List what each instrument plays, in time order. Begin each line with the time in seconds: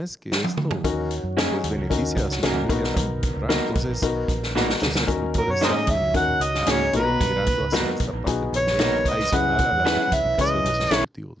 0.32 snare
0.44 high tom
0.57 mid tom
0.71 floor tom
0.84 fingered electric bass D#2, tonewheel organ D#3 C#4 F#4, upright piano C#4 D#4 F#4 A#4, kick, closed hi-hat
1.11 closed hi-hat
1.24 fingered electric bass F#2
1.37 clean electric guitar A#3 C#4 F#4 A#4, upright piano C#4 D#4 F#4 G#4, snare, closed hi-hat
1.64 fingered electric bass D#2, closed hi-hat
1.77 fingered electric bass C#2
1.90 fingered electric bass D#2, upright piano C#4 D#4 F#4 A#4, kick, closed hi-hat
2.16 fingered electric bass C#2, kick, closed hi-hat
2.31 snare
2.43 fingered electric bass C#2, clean electric guitar A#3 C#4 F#4 A#4, upright piano C#4 D#4 F#4 A#4, snare, closed hi-hat
2.69 fingered electric bass B1, upright piano B3 D#4 F#4 A#4, tonewheel organ B3 A#4, kick, closed hi-hat
2.84 snare
2.96 fingered electric bass B1, kick, closed hi-hat
3.23 kick, closed hi-hat
3.36 fingered electric bass C#2
3.49 clean electric guitar A#3 D#4 F#4 A#4, upright piano B3 D#4 F#4 A#4, snare, closed hi-hat
3.75 fingered electric bass B1, kick, closed hi-hat
3.89 fingered electric bass A#1
4.02 fingered electric bass B1, upright piano B3 D#4 F#4 A#4, kick, closed hi-hat
4.28 fingered electric bass A#1, kick, closed hi-hat
4.43 snare
4.55 clean electric guitar A#3 D#4 F#4 A#4, upright piano B3 D#4 F#4 B4, snare
4.69 snare
4.82 fingered electric bass D2, snare
4.95 snare
5.07 fingered electric bass D#2, tonewheel organ D#3 C#4 F#4, upright piano C#4 D#4 F#4 A#4, kick, closed hi-hat
5.34 kick, closed hi-hat
5.38 harmonica A#4
5.48 fingered electric bass F#2, harmonica C#5
5.61 clean electric guitar A#3 C#4 F#4 A#4, upright piano C#4 D#4 F#4 G#4, harmonica A#4 C5 D#5, snare, closed hi-hat
5.87 fingered electric bass D#2, harmonica E5, kick, closed hi-hat
6.00 fingered electric bass C#2
6.14 fingered electric bass D#2, upright piano C#4 D#4 F#4 A#4, harmonica F#5, kick, closed hi-hat
6.40 fingered electric bass C#2, harmonica D#5, closed hi-hat
6.54 snare
6.66 fingered electric bass C#2, clean electric guitar A#3 C#4 F#4 A#4, upright piano C#4 D#4 F#4 G#4, harmonica C#5, snare, closed hi-hat
6.93 fingered electric bass B1, upright piano B3 D#4 F#4 A4, tonewheel organ B3 B4, harmonica B4, closed hi-hat
7.00 upright piano A#5
7.20 fingered electric bass B1, kick, closed hi-hat
7.46 kick, closed hi-hat
7.60 fingered electric bass C#2
7.72 clean electric guitar A#3 D#4 F#4 A#4, upright piano B3 D#4 F#4 A#4, snare, closed hi-hat
8.00 fingered electric bass B1, kick, closed hi-hat
8.13 fingered electric bass A#1
8.26 fingered electric bass B1, upright piano B3 D#4 F#4 G#4, kick, closed hi-hat
8.53 fingered electric bass A#1, closed hi-hat
8.57 harmonica C#5
8.67 snare
8.79 clean electric guitar A#3 D#4 F#4 A#4, upright piano B3 D#4 F#4 A#4, snare, closed hi-hat
9.05 fingered electric bass C2, harmonica D#5, kick, closed hi-hat
9.20 snare
9.32 fingered electric bass C#2, tonewheel organ E3 C#4 B4, upright piano C#4 E4 G#4 B4, harmonica F#5, kick, closed hi-hat
9.58 kick, closed hi-hat
9.72 fingered electric bass E2
9.85 clean electric guitar B3 E4 G#4 B4, upright piano C#4 E4 G#4 B4, snare, closed hi-hat
10.12 fingered electric bass C#2, harmonica E5, kick, closed hi-hat
10.24 fingered electric bass B1
10.38 fingered electric bass C#2, upright piano C#4 E4 G#4 B4, harmonica D#5, kick, closed hi-hat
10.64 fingered electric bass B1, closed hi-hat
10.79 snare
10.91 fingered electric bass B1, clean electric guitar B3 E4 G#4 B4, upright piano C#4 E4 G#4 A#4, snare, closed hi-hat
10.95 harmonica C#5